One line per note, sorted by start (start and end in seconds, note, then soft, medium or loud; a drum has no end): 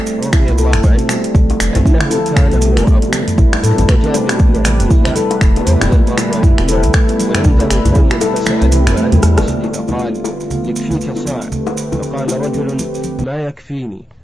0.07 maracas medium
0.23 closed hi-hat medium
0.23 maracas soft
0.33 0.41 E4 loud
0.33 finger snap medium
0.33 kick loud
0.33 maracas medium
0.48 0.75 C2 medium
0.48 closed hi-hat soft
0.48 maracas soft
0.58 0.72 A4 medium
0.58 maracas medium
0.73 0.80 G1 loud
0.73 finger snap medium
0.73 closed hi-hat medium
0.73 mid tom medium
0.73 maracas soft
0.84 0.92 A3 medium
0.84 kick loud
0.84 maracas medium
0.98 1.04 C4 medium
0.98 closed hi-hat soft
0.98 maracas soft
1.09 1.17 G3 medium
1.09 finger snap medium
1.09 maracas medium
1.24 closed hi-hat soft
1.24 maracas soft
1.35 1.52 B1 loud
1.35 3.36 D3 medium
1.35 3.36 F3 medium
1.35 1.49 A3 medium
1.35 3.36 A3 medium
1.35 9.44 B4 medium
1.35 kick loud
1.35 low conga loud
1.35 maracas medium
1.50 closed hi-hat soft
1.50 high bongo medium
1.50 maracas soft
1.60 1.70 F1 medium
1.60 finger snap medium
1.60 open hi-hat medium
1.60 maracas medium
1.75 1.82 B1 medium
1.75 closed hi-hat medium
1.75 mid tom loud
1.75 low bongo medium
1.75 high conga medium
1.75 maracas soft
1.85 1.94 E4 loud
1.85 kick loud
1.85 maracas soft
2.01 finger snap medium
2.01 closed hi-hat soft
2.01 maracas soft
2.10 2.25 A4 loud
2.10 open hi-hat medium
2.10 low bongo medium
2.10 maracas medium
2.26 closed hi-hat medium
2.26 maracas soft
2.36 2.45 A3 medium
2.36 finger snap medium
2.36 kick loud
2.36 mid tom medium
2.36 low conga medium
2.36 maracas medium
2.51 2.78 B1 medium
2.51 2.57 B3 medium
2.51 closed hi-hat soft
2.51 high conga medium
2.51 maracas soft
2.61 2.70 G3 loud
2.61 open hi-hat medium
2.61 maracas medium
2.77 2.83 F1 loud
2.77 finger snap medium
2.77 closed hi-hat medium
2.77 low conga medium
2.77 maracas soft
2.87 3.02 A3 medium
2.87 kick loud
2.87 maracas soft
3.02 closed hi-hat soft
3.02 low bongo medium
3.02 maracas soft
3.12 finger snap medium
3.12 open hi-hat medium
3.12 high conga medium
3.12 maracas medium
3.28 closed hi-hat medium
3.28 mid tom medium
3.28 maracas soft
3.38 3.56 A1 loud
3.38 5.39 C3 medium
3.38 9.44 G3 medium
3.38 5.39 D4 medium
3.38 3.46 E4 medium
3.38 kick loud
3.38 low conga medium
3.38 maracas medium
3.53 finger snap medium
3.53 closed hi-hat soft
3.53 high bongo medium
3.53 low bongo medium
3.53 maracas soft
3.63 3.73 A2 medium
3.63 3.77 A4 loud
3.63 open hi-hat medium
3.63 maracas medium
3.78 3.85 A1 medium
3.78 closed hi-hat medium
3.78 mid tom medium
3.78 low bongo medium
3.78 high conga medium
3.78 low conga medium
3.78 maracas soft
3.89 3.97 A3 medium
3.89 finger snap medium
3.89 kick loud
3.89 maracas soft
4.04 4.10 C4 medium
4.04 closed hi-hat soft
4.04 maracas soft
4.14 4.22 G3 loud
4.14 open hi-hat medium
4.14 high bongo medium
4.14 low bongo medium
4.14 maracas medium
4.29 finger snap medium
4.29 closed hi-hat medium
4.29 maracas soft
4.39 4.54 A3 medium
4.39 kick loud
4.39 high conga medium
4.39 maracas soft
4.55 4.82 A1 medium
4.55 closed hi-hat soft
4.55 maracas soft
4.65 finger snap medium
4.65 open hi-hat medium
4.65 high conga medium
4.65 maracas medium
4.80 4.87 E1 loud
4.80 closed hi-hat medium
4.80 mid tom medium
4.80 maracas soft
4.90 4.99 E4 loud
4.90 kick loud
4.90 high conga medium
4.90 maracas medium
5.05 finger snap medium
5.05 closed hi-hat soft
5.05 low conga medium
5.05 maracas soft
5.16 5.29 A4 loud
5.16 open hi-hat medium
5.16 high conga medium
5.16 maracas medium
5.31 closed hi-hat medium
5.31 high bongo medium
5.31 maracas soft
5.41 5.59 E1 loud
5.41 7.43 D3 medium
5.41 5.50 A3 medium
5.41 9.44 E4 medium
5.41 finger snap medium
5.41 kick loud
5.41 low conga loud
5.41 maracas medium
5.56 5.62 B3 medium
5.56 closed hi-hat soft
5.56 high bongo medium
5.56 maracas soft
5.67 5.76 E2 medium
5.67 5.75 G3 loud
5.67 open hi-hat medium
5.67 maracas medium
5.81 5.88 E1 medium
5.81 finger snap medium
5.81 closed hi-hat medium
5.81 mid tom medium
5.81 low bongo medium
5.81 high conga medium
5.81 maracas soft
5.92 6.07 A3 medium
5.92 kick loud
5.92 maracas soft
6.07 closed hi-hat soft
6.07 maracas soft
6.17 finger snap medium
6.17 open hi-hat medium
6.17 low bongo medium
6.17 maracas medium
6.33 closed hi-hat medium
6.33 maracas soft
6.43 6.51 E4 loud
6.43 kick loud
6.43 mid tom medium
6.43 low conga medium
6.43 maracas soft
6.58 6.85 E1 medium
6.58 finger snap medium
6.58 closed hi-hat soft
6.58 high conga medium
6.58 maracas soft
6.68 6.82 A4 loud
6.68 open hi-hat medium
6.68 maracas medium
6.83 6.90 B1 loud
6.83 closed hi-hat medium
6.83 low conga medium
6.83 maracas soft
6.93 7.02 A3 medium
6.93 finger snap medium
6.93 kick loud
6.93 maracas soft
7.08 7.15 B3 medium
7.08 closed hi-hat soft
7.08 low bongo medium
7.08 maracas soft
7.19 7.27 G3 loud
7.19 open hi-hat medium
7.19 high conga medium
7.19 maracas medium
7.34 finger snap medium
7.34 closed hi-hat medium
7.34 mid tom medium
7.34 maracas soft
7.44 7.62 C2 loud
7.44 9.46 C3 medium
7.44 7.59 A3 medium
7.44 kick loud
7.44 low conga medium
7.44 maracas soft
7.60 closed hi-hat soft
7.60 high bongo medium
7.60 low bongo medium
7.60 maracas soft
7.70 7.80 G1 loud
7.70 finger snap medium
7.70 open hi-hat medium
7.70 maracas medium
7.85 7.92 C2 medium
7.85 closed hi-hat medium
7.85 mid tom medium
7.85 low bongo medium
7.85 high conga medium
7.85 low conga medium
7.85 maracas soft
7.95 8.04 E4 loud
7.95 kick loud
7.95 maracas soft
8.10 finger snap medium
8.10 closed hi-hat soft
8.10 maracas soft
8.20 8.34 A4 loud
8.20 open hi-hat medium
8.20 high bongo medium
8.20 low bongo medium
8.20 maracas medium
8.36 closed hi-hat medium
8.36 maracas soft
8.46 8.55 A3 medium
8.46 finger snap medium
8.46 high conga medium
8.46 maracas medium
8.61 8.89 C2 medium
8.61 8.67 C4 medium
8.61 closed hi-hat soft
8.61 maracas soft
8.72 8.86 E4 loud
8.72 open hi-hat medium
8.72 high conga medium
8.72 maracas medium
8.87 8.93 G1 loud
8.87 8.97 C4 medium
8.87 finger snap medium
8.87 closed hi-hat medium
8.87 mid tom medium
8.87 maracas soft
8.97 9.12 A3 loud
8.97 high conga medium
8.97 maracas medium
9.12 9.19 E2 loud
9.12 9.18 G3 loud
9.12 closed hi-hat soft
9.12 low conga medium
9.12 maracas soft
9.23 9.39 E2 medium
9.23 cross-stick medium
9.23 open hi-hat medium
9.23 high conga medium
9.23 maracas medium
9.38 9.44 G1 medium
9.38 cross-stick medium
9.38 closed hi-hat medium
9.38 high bongo medium
9.38 maracas soft
9.48 13.24 D3 medium
9.48 13.24 A3 medium
9.48 11.50 B3 medium
9.48 11.50 F4 medium
9.48 low conga loud
9.48 maracas soft
9.64 high bongo medium
9.64 maracas soft
9.74 maracas medium
9.88 low bongo medium
9.88 high conga medium
9.88 low conga medium
9.88 maracas soft
9.99 maracas soft
10.15 maracas soft
10.24 high bongo medium
10.24 low bongo medium
10.24 maracas medium
10.40 maracas soft
10.51 low conga medium
10.51 maracas soft
10.64 high conga medium
10.64 maracas soft
10.76 maracas medium
10.91 low conga medium
10.91 maracas soft
11.01 maracas soft
11.16 low bongo medium
11.16 maracas soft
11.26 high conga medium
11.26 maracas medium
11.42 maracas soft
11.51 13.24 C4 medium
11.51 13.24 G4 medium
11.51 13.24 B4 medium
11.51 low conga medium
11.51 maracas soft
11.67 high bongo medium
11.67 low bongo medium
11.67 maracas soft
11.77 maracas medium
11.92 low bongo medium
11.92 high conga medium
11.92 low conga medium
11.92 maracas soft
12.03 maracas soft
12.18 maracas soft
12.28 low bongo medium
12.28 maracas medium
12.43 maracas soft
12.54 high conga medium
12.54 maracas soft
12.69 maracas soft
12.79 high conga medium
12.79 maracas medium
12.94 maracas soft
13.03 high conga medium
13.03 maracas soft
13.19 low conga medium
13.19 maracas soft